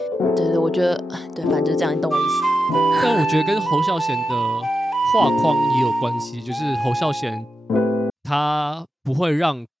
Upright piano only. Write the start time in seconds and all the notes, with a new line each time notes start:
Already playing: D3 C4 E4 F4 G4 B4 D5
0.12 A4 C5
0.20 F#3 C4 E4
0.24 G#4 A4
1.43 F3 C4 D4
1.48 D#4 G4 A4
2.69 E3 D4 E4
2.73 G4 B4
5.19 A#2 D4 F4
5.23 G#4 C5
7.70 A2 C4 E4
7.74 G4 B4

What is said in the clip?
对对，我觉得，对，反正就是这样，你懂我意思。但我觉得跟侯孝贤的画框也有关系，就是侯孝贤他不会让。